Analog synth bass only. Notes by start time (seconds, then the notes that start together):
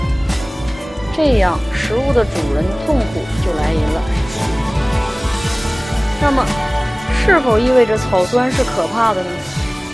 Already playing: C#2
0.58 B1
0.86 G#1
0.97 G#1
1.26 G#1
1.74 C#2
1.84 B1
2.13 C2
2.42 B1
2.91 A1
3.20 A1
3.30 A1
3.59 G#1
3.78 G#1
3.88 F#1
4.08 G#1
4.37 G#2
4.66 G1
4.76 F#1
5.24 E1
5.54 E1
5.64 E1
5.92 G#1
6.41 F#1
6.51 E1
6.80 A#1
7.08 A1
7.58 G#1
7.87 G#1
7.97 G#1